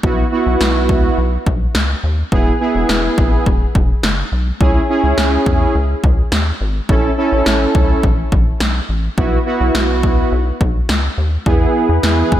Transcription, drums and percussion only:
0.03 kick loud
0.61 snare loud
0.89 kick loud
1.47 kick loud
1.75 snare loud
2.32 kick loud
2.89 snare loud
3.18 kick loud
3.46 kick medium
3.75 kick loud
4.03 snare loud
4.61 kick loud
5.18 snare loud
5.46 kick loud
6.04 kick loud
6.32 snare loud
6.89 kick loud
7.46 snare loud
7.75 kick loud
8.03 kick medium
8.32 kick loud
8.60 snare loud
9.18 kick loud
9.75 snare loud
10.03 kick loud
10.61 kick loud
10.89 snare loud
11.46 kick loud
12.03 snare loud
12.32 kick loud

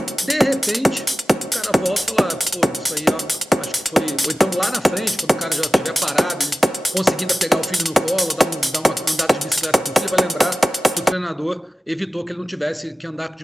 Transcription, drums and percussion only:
0.08 closed hi-hat medium
0.18 open hi-hat loud
0.30 closed hi-hat medium
0.41 kick loud
0.41 closed hi-hat medium
0.52 closed hi-hat medium
0.63 open hi-hat loud
0.69 closed hi-hat medium
0.75 closed hi-hat medium
0.85 kick loud
0.85 closed hi-hat medium
0.97 closed hi-hat medium
1.07 open hi-hat loud
1.19 closed hi-hat medium
1.29 kick loud
1.29 closed hi-hat medium
1.41 closed hi-hat medium
1.52 open hi-hat loud
1.64 closed hi-hat medium
1.74 kick loud
1.74 closed hi-hat medium
1.86 closed hi-hat medium
1.96 open hi-hat loud
2.08 closed hi-hat medium
2.18 kick loud
2.18 closed hi-hat medium
2.30 closed hi-hat medium
2.41 open hi-hat loud
2.47 closed hi-hat medium
2.52 closed hi-hat medium
2.63 kick loud
2.63 closed hi-hat medium
2.75 closed hi-hat medium
2.85 open hi-hat loud
2.97 closed hi-hat medium
3.07 kick loud
3.07 closed hi-hat medium
3.19 closed hi-hat medium
3.30 open hi-hat loud
3.41 closed hi-hat medium
3.52 kick loud
3.52 closed hi-hat medium
3.64 closed hi-hat medium
3.74 open hi-hat loud
3.86 closed hi-hat medium
3.96 kick loud
3.96 closed hi-hat medium
4.08 closed hi-hat medium
4.19 open hi-hat loud
4.24 closed hi-hat medium
4.30 closed hi-hat medium
4.41 kick loud
4.41 closed hi-hat medium
4.52 closed hi-hat medium
4.63 open hi-hat loud
4.75 closed hi-hat medium
4.85 kick loud
4.85 closed hi-hat medium
4.97 closed hi-hat medium
5.07 open hi-hat loud
5.19 closed hi-hat medium
5.29 kick loud
5.29 closed hi-hat medium
5.41 closed hi-hat medium
5.52 open hi-hat loud
5.63 closed hi-hat medium
5.74 kick loud
5.74 closed hi-hat medium
5.86 closed hi-hat medium
5.96 open hi-hat loud
6.02 closed hi-hat medium
6.08 closed hi-hat medium
6.18 kick loud
6.18 closed hi-hat medium
6.30 closed hi-hat soft
6.41 open hi-hat loud
6.52 closed hi-hat medium
6.63 kick loud
6.63 closed hi-hat medium
6.75 closed hi-hat soft
6.85 open hi-hat loud
6.97 closed hi-hat soft
7.07 kick loud
7.07 closed hi-hat medium
7.19 closed hi-hat medium
7.29 open hi-hat loud
7.41 closed hi-hat medium
7.52 kick loud
7.52 closed hi-hat medium
7.63 closed hi-hat medium
7.74 open hi-hat loud
7.80 closed hi-hat medium
7.86 closed hi-hat medium
7.96 kick loud
7.96 closed hi-hat medium
8.08 closed hi-hat soft
8.18 open hi-hat loud
8.30 closed hi-hat medium
8.41 kick loud
8.41 closed hi-hat medium
8.52 closed hi-hat soft
8.63 open hi-hat loud
8.74 closed hi-hat medium
8.85 kick loud
8.85 closed hi-hat medium
8.97 closed hi-hat medium
9.07 open hi-hat loud
9.19 closed hi-hat medium
9.29 kick loud
9.29 closed hi-hat medium
9.41 closed hi-hat medium
9.52 open hi-hat loud
9.58 closed hi-hat medium
9.63 closed hi-hat soft
9.74 kick loud
9.74 closed hi-hat medium
9.86 closed hi-hat medium
9.96 kick loud
9.96 open hi-hat loud
10.08 closed hi-hat medium
10.18 kick loud
10.18 closed hi-hat medium
10.30 closed hi-hat medium
10.40 kick loud
10.40 open hi-hat medium
10.52 closed hi-hat medium
10.63 kick loud
10.63 closed hi-hat medium
10.74 closed hi-hat medium
10.85 kick loud
10.85 open hi-hat loud
10.97 closed hi-hat medium
11.07 kick medium
11.07 closed hi-hat medium

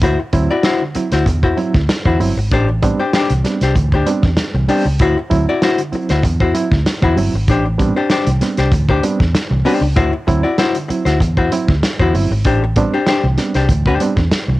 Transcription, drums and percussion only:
0.02 kick loud
0.02 closed hi-hat loud
0.33 kick medium
0.33 closed hi-hat medium
0.63 snare loud
0.63 closed hi-hat medium
0.95 closed hi-hat medium
1.12 snare soft
1.12 closed hi-hat medium
1.26 kick loud
1.26 closed hi-hat medium
1.43 kick medium
1.57 closed hi-hat medium
1.74 kick loud
1.74 snare soft
1.89 snare loud
1.89 closed hi-hat loud
2.05 kick loud
2.20 open hi-hat medium
2.51 kick loud
2.51 closed hi-hat loud
2.82 kick medium
2.82 closed hi-hat medium
3.13 snare loud
3.13 closed hi-hat medium
3.30 closed hi-hat medium
3.45 snare soft
3.45 closed hi-hat medium
3.61 snare soft
3.61 closed hi-hat medium
3.76 kick medium
3.76 closed hi-hat medium
3.92 kick loud
4.07 closed hi-hat medium
4.23 kick loud
4.23 snare soft
4.37 snare loud
4.37 closed hi-hat medium
4.69 open hi-hat medium
4.99 kick loud
4.99 closed hi-hat medium
5.31 kick medium
5.31 closed hi-hat medium
5.62 snare medium
5.62 closed hi-hat medium
5.78 closed hi-hat medium
5.93 closed hi-hat medium
6.09 snare soft
6.09 closed hi-hat soft
6.24 kick medium
6.24 closed hi-hat medium
6.40 kick loud
6.55 closed hi-hat medium
6.72 kick loud
6.72 snare soft
6.86 snare loud
6.86 closed hi-hat medium
7.02 kick loud
7.17 open hi-hat medium
7.48 kick loud
7.48 closed hi-hat medium
7.79 kick medium
7.79 closed hi-hat medium
8.10 snare medium
8.10 closed hi-hat medium
8.27 closed hi-hat medium
8.41 snare soft
8.41 closed hi-hat medium
8.57 snare soft
8.57 closed hi-hat medium
8.72 kick loud
8.72 closed hi-hat medium
8.88 kick medium
9.03 closed hi-hat medium
9.20 kick loud
9.20 snare soft
9.34 snare loud
9.34 closed hi-hat loud
9.66 open hi-hat medium
9.96 kick loud
9.96 closed hi-hat medium
10.28 kick medium
10.28 closed hi-hat medium
10.58 snare medium
10.58 closed hi-hat medium
10.75 closed hi-hat medium
10.90 closed hi-hat medium
11.06 snare soft
11.06 closed hi-hat medium
11.20 kick medium
11.20 closed hi-hat medium
11.37 kick medium
11.52 closed hi-hat medium
11.68 kick loud
11.68 snare soft
11.83 snare loud
11.83 closed hi-hat medium
11.99 kick medium
12.15 open hi-hat medium
12.44 kick loud
12.44 closed hi-hat medium
12.76 kick medium
12.76 closed hi-hat medium
13.07 snare medium
13.07 closed hi-hat medium
13.38 snare soft
13.38 closed hi-hat medium
13.54 snare soft
13.54 closed hi-hat medium
13.69 kick medium
13.69 closed hi-hat medium
13.86 kick loud
14.00 closed hi-hat medium
14.17 kick loud
14.17 snare soft
14.32 snare loud
14.32 closed hi-hat medium

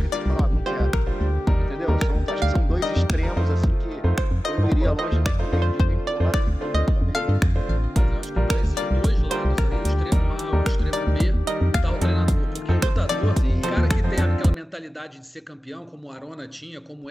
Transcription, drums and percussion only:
0.39 kick loud
0.93 finger snap loud
0.93 kick loud
1.47 kick loud
2.01 finger snap loud
2.01 kick loud
2.55 kick loud
3.10 finger snap loud
3.10 kick loud
3.64 kick loud
4.18 finger snap loud
4.18 kick loud
4.72 kick loud
5.26 finger snap loud
5.26 kick loud
5.80 kick loud
6.34 finger snap loud
6.34 kick loud
6.88 kick medium
7.42 finger snap loud
7.42 kick loud
7.96 kick loud
7.96 closed hi-hat medium
8.23 closed hi-hat soft
8.50 finger snap loud
8.50 kick loud
8.50 closed hi-hat medium
8.77 closed hi-hat medium
9.04 kick loud
9.04 closed hi-hat medium
9.31 closed hi-hat medium
9.58 finger snap loud
9.58 kick loud
9.58 closed hi-hat medium
9.85 closed hi-hat medium
10.12 kick loud
10.12 closed hi-hat medium
10.39 closed hi-hat soft
10.66 finger snap loud
10.66 kick loud
10.66 closed hi-hat medium
10.93 closed hi-hat medium
11.20 kick loud
11.20 closed hi-hat medium
11.47 closed hi-hat medium
11.74 finger snap loud
11.74 kick loud
11.74 closed hi-hat medium
12.01 closed hi-hat medium
12.28 kick loud
12.28 closed hi-hat medium
12.55 closed hi-hat soft
12.82 finger snap loud
12.82 kick loud
12.82 closed hi-hat medium
13.09 closed hi-hat medium
13.36 kick medium
13.36 closed hi-hat medium
13.63 closed hi-hat medium
13.91 finger snap loud
13.91 kick loud
13.91 closed hi-hat medium
14.18 closed hi-hat medium
14.44 kick loud
14.44 closed hi-hat medium

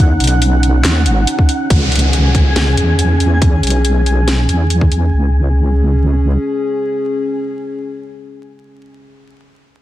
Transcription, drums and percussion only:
0.20 closed hi-hat medium
0.24 closed hi-hat medium
0.27 closed hi-hat medium
0.42 closed hi-hat medium
0.63 closed hi-hat medium
0.85 snare loud
0.85 clap medium
0.85 closed hi-hat medium
1.06 closed hi-hat medium
1.27 closed hi-hat medium
1.39 kick medium
1.49 closed hi-hat medium
1.70 kick loud
1.70 closed hi-hat medium
1.92 closed hi-hat soft
1.96 closed hi-hat medium
1.99 closed hi-hat medium
2.13 closed hi-hat medium
2.35 kick medium
2.35 closed hi-hat medium
2.56 snare loud
2.56 closed hi-hat medium
2.77 closed hi-hat medium
2.99 closed hi-hat medium
3.20 closed hi-hat medium
3.42 kick loud
3.42 closed hi-hat medium
3.63 closed hi-hat soft
3.67 closed hi-hat medium
3.70 closed hi-hat medium
3.85 closed hi-hat medium
4.06 closed hi-hat medium
4.28 snare loud
4.28 closed hi-hat medium
4.49 closed hi-hat soft
4.70 closed hi-hat medium
4.81 kick medium
4.92 closed hi-hat medium

